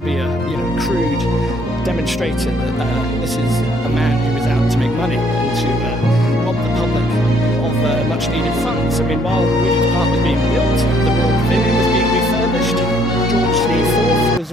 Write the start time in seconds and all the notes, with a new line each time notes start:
Already playing: F2 C3 A3 D#4 F4 A4
0.01 F2 A4 D#5
0.19 D#4 F4 A4
0.38 A#2 A3 D#4 F4 C5 C6
0.44 C#4
0.48 F4
0.53 A#1 A#2 F3 C4 C#4 C5 A#5
0.57 A#4
0.75 F3 C4
0.93 F3 C4
1.11 A#1 A#2 F3 C4
1.30 F3 C4
1.48 A#2 F3 C4
1.53 C4
1.57 G4
1.61 C5 D#5
1.66 A#1 A#2 G3 C4 D#4
1.84 G3 C4
2.02 G3 C4
2.21 A#1 A#2 G3 C4 G4 G5
2.39 G3 C4
2.58 A#2 G3 C4
2.63 C4
2.67 A4
2.72 A#2 C5 F5
2.76 A#1 A3 C4 F4
2.94 A3 C4
3.12 A3 C4
3.30 A#1 A#2 A3 C4 F4 F5
3.49 A3 C4
3.67 A#2 A3 C4
3.72 C#4
3.76 F#4
3.81 A#2 A#3 A#4
3.85 A#1 A#3 C#4 F#4 F#5
4.03 A#3 C#4
4.22 A#3 C#4
4.39 A#1 A#2 A#3 C#4
4.58 A#3 C#4
4.76 A#2 A#3 C#4 A#4 A#5
4.81 D#4
4.85 F#4
4.90 B4 G#5
4.94 A#1 A#2 F#3 D#4 G#4
5.13 F#3 D#4
5.30 F#3 D#4
5.48 A#1 A#2 F#3 D#4
5.66 F#3 D#4
5.84 A#2 F#3 D#4
5.90 D#4
5.94 F4
5.99 F3 G#3 D#4 G#4
6.03 A#1 A#2 C#4 C#5
6.21 F3 D#4
6.39 F3 D#4
6.57 A#1 A#2 F3 D#4 F4 F5
6.75 F3 D#4
6.93 A#2 F3 D#4
6.99 C4
7.03 D#4
7.07 G#3 G#4 D#5
7.11 A#1 A#2 C4 D#4
7.29 G#3 C4
7.47 G#3 C4
7.65 A#1 A#2 G#3 C4 D#4 D#5
7.83 G#3 C4
8.02 A#2 G#3 C4
8.07 C#4
8.11 D#4
8.16 A#1 A#2 D#3 C#4 G#4 F5
8.20 D#3 C#4 F4
8.38 D#3 C#4
8.56 D#3 C#4
8.74 A#1 A#2 D#3 C#4
8.92 D#3 C#4
9.10 A#2 D#3 C#4
9.15 C#4
9.19 F4
9.24 C5
9.28 A#1 A#2 F3 A#3 C#4 A#4 A#5
9.46 F3 C4
9.64 A#3 C#4
9.83 F3 C4
10.00 A#3 C#4
10.18 A#2 F3 C4
10.24 C4
10.28 G4
10.33 D#3 C4 C5 D#5
10.37 G3 C4 D#4
10.54 G3 D#4
10.72 D#3 C4
10.90 G3 C4 D#4 G4 G5
11.09 D#3 C4
11.26 A#2 G3 D#4
11.32 C4
11.36 F4
11.41 A3 C4 C5
11.45 F3 C4 A4 A5
11.62 F3 A3
11.81 A3 C4
11.99 F3 A3
12.18 A3 C4
12.36 A#2 F3 A3
12.41 C#4
12.46 F#4
12.50 A#4
12.54 F#3 A#3 C#4 C#5
12.74 F#3 C#4
12.92 A#3
13.09 F#3 A#3 C#4 F#4 F#5
13.29 A#3
13.45 A#2 F#3 C#4 A#4 A#5
13.51 D#4
13.56 F#4
13.60 A#2 B4 G#5
13.65 A#1 D#3 G#3 D#4 G#4 B4
13.83 F#3 F#4
14.01 G#3 D#4
14.20 F#3 F#4